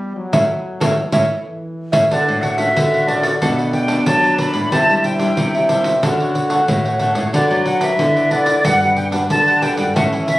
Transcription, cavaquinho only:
0.33 A4 C#5 E5
0.80 A4 C#5 E5
1.13 A4 C#5 E5
1.92 A4 C#5 E5
2.11 D4 A4 F#5
2.42 D4 A4 C#5 F#5
2.58 D4 A4 C#5 F#5
2.93 A4 C#5 F#5
3.07 D4 A4 C#5 F#5
3.22 A4 C#5 F#5
3.41 D4 A4 B4 D5
3.58 A4 B4 D5
3.88 D4 A4 B4 D5
4.23 A4 B4 D5
4.37 D4 A4 B4 D5
4.53 A4 B4 D5
4.71 D4 G4 C5 E5
5.03 D4 G4 C5 E5
5.20 D4 G4 C5 E5
5.55 G4 C5 E5
5.69 D4 G4 C5 E5
5.84 G4 C5 E5
6.03 D4 A4 C#5 F#5
6.20 A4 C#5 F#5
6.50 D4 A4 C#5 F#5
6.84 A4 C#5 F#5
6.99 D4 A4 C#5 F#5
7.15 A4 C#5 F#5
7.33 D4 B4 D5 F#5
7.65 D4 B4 D5 F#5
7.80 D4 B4 D5 F#5
8.16 B4 D5 F#5
8.30 D4 B4 D5 F#5
8.45 B4 D5 F#5
8.64 D4 G4 B4 F#5
8.81 G4 B4 F#5
9.11 D4 G4 B4 F#5
9.47 G4 B4 F#5
9.61 D4 G4 B4 F#5
9.76 G4 B4 F#5
9.95 E4 A4 C#5 E5
10.26 E4 A4 C#5 E5

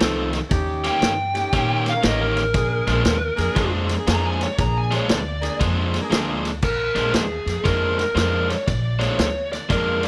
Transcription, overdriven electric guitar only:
0.00 F2 D#3 A3 C4
0.84 D#3 A#3 C#4 G4
1.53 D#3 A#3 C#4 G4
2.03 D#3 A#3 C#4 G4
2.87 A#2 F3 G#3 D4
3.55 A#2 F3 G#3 D4
4.07 A#2 F3 G#3 D4
4.91 A#2 F3 G#3 D4
5.60 A#2 F3 G#3 D4
6.10 A#2 F3 G#3 D4
6.95 A#2 F3 G#3 D4
7.64 A#2 F3 G#3 D4
8.15 A#2 F3 G#3 D4
8.99 A#2 F3 G#3 D4
9.69 A#2 F3 G#3 D4

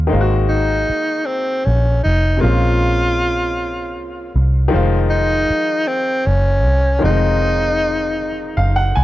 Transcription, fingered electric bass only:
Already playing: D#2
0.12 G#1
0.89 muted fingered electric bass stroke
1.67 A#1
2.05 F1
2.43 A#1
3.98 C2
4.36 C2
4.74 F1
5.50 muted fingered electric bass stroke
6.27 F#1
6.65 C2
7.04 F1
8.57 F#1
8.97 C2

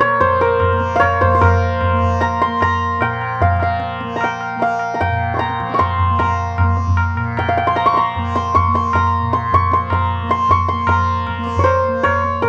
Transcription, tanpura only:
Already playing: A#2 F3 A#3
0.20 F3
0.72 A#3
1.25 A#3
1.41 F3
1.93 A#3
2.47 A#3
2.98 A#2
3.52 F3
4.03 A#3
4.56 A#3
5.07 A#2
5.59 F3
6.10 A#3
6.63 A#3
7.15 A#2
7.66 F3
8.18 A#3
8.68 A#3
9.20 A#2
9.73 F3
10.23 A#3
10.72 A#3
10.88 F3
11.38 A#3
11.88 A#3
12.40 A#2

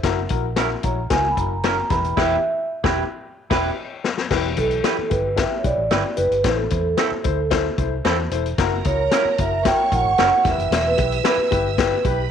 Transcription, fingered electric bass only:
0.03 F#1
0.30 A#1
0.84 A#1
1.11 C#2
1.37 F#1
1.90 E1
2.17 E1
2.84 E1
3.51 E1
4.30 E1
4.58 B1
4.98 muted fingered electric bass stroke
5.11 G1
5.64 B1
5.78 A1
5.91 G1
6.18 F#1
6.31 G1
6.44 A1
6.72 E2
7.11 muted fingered electric bass stroke
7.25 D2
7.78 C2
8.05 E2
8.31 E1
8.58 F#1
8.85 C#2
9.25 muted fingered electric bass stroke
9.39 F#1
9.92 A#1
10.05 G#1
10.18 F#1
10.45 E1
10.58 F#1
10.71 E1
10.98 B1
11.37 muted fingered electric bass stroke
11.52 G1
12.05 B1

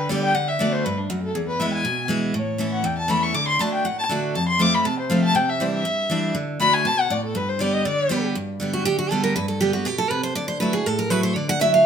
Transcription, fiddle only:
Already playing: B4
0.09 D5
0.23 G5
0.34 F#5
0.48 E5
0.60 D5
0.72 C5
0.84 B4
0.98 D4
1.10 F#4
1.23 A4
1.34 G#4
1.48 B4
1.60 E5
1.73 G#5
2.35 C#5
2.72 F#5
2.85 G5
2.98 A5
3.10 B5
3.23 C#6
3.34 D6
3.47 C6
3.60 A5
3.74 G5
3.85 F#5
3.99 A5
4.35 A5
4.48 C6
4.61 D6
4.74 B5
4.85 A5
4.99 C5
5.10 F5
5.24 A5
5.36 G5
5.49 E5
5.61 C5
5.73 E5
6.60 B5
6.73 G#5
6.86 A5
7.00 F#5
7.12 D5
7.25 A4
7.37 B4
7.49 C5
7.60 D5
7.73 D#5
7.86 D5

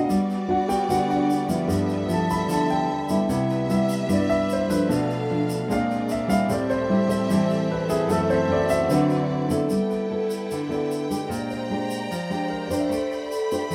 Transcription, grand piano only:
Already playing: F3 A3 D#4 D#5 F5
0.51 F#5
0.68 G3 B3 F#4 G5
0.91 F#5
1.10 F#5
1.68 G3 B3
2.13 A5
2.31 B5
2.52 A5
2.70 G5
3.29 C3 B3 E4
3.71 E5
4.13 D5
4.30 E5
4.53 C5
4.70 B4
4.88 B2 A3 D4
5.69 A#2 G#3 D4 F5
6.11 E5
6.29 F5
6.49 A2 G3 C4 D5
6.70 C5
7.08 A2 G3 C4
7.71 B4
7.90 G#4
8.09 F#2 E3 A3 A4
8.30 C5
8.52 D5
8.70 E5
8.88 D3 F#3 C4
9.90 B4
10.71 D5
11.50 C5
12.50 A#4
12.65 D5
12.79 E5

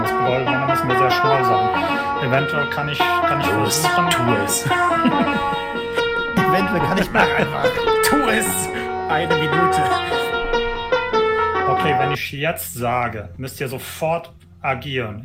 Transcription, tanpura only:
Already playing: A#2 F3 A#3
0.10 A#3
0.70 A#2
1.33 F3
1.91 A#3
2.53 A#3
3.11 A#2
3.74 F3
4.34 A#3
4.93 A#3
5.11 F3
5.72 A#3
6.32 A#3
6.94 A#2
7.53 F3
8.12 A#3
8.73 A#3
9.34 A#2
9.94 F3
10.53 A#3
11.11 A#3
11.74 A#2

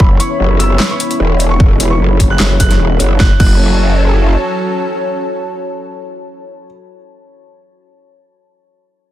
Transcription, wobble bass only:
0.00 F#1
0.40 F#1
1.20 E1
2.00 F#1
2.40 F#1
2.60 F#1
2.80 E1
3.00 F#1
3.20 F#1
3.40 F#1

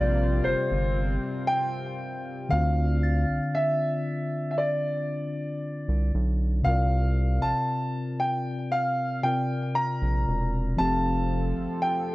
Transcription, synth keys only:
Already playing: C3 C4 F4 A#4 D5
2.49 D3 C4 D4
2.54 F4 D5
6.63 C3 C4 F4
6.68 A#4 D5
9.23 C3 C4 F4 A#4 D5
10.76 F3 C4 G4
10.82 A4 F5

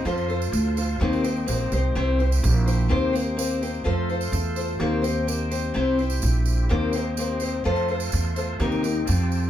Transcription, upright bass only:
0.05 F2
0.52 D2
1.01 D#2
1.48 A#1
1.72 C2
1.95 C2
2.43 A#1
2.91 D#2
3.86 F2
4.32 E2
4.80 D#2
5.75 C2
6.23 A#1
6.71 D#2
7.65 F2
8.13 E2
8.60 D#2
9.09 F2

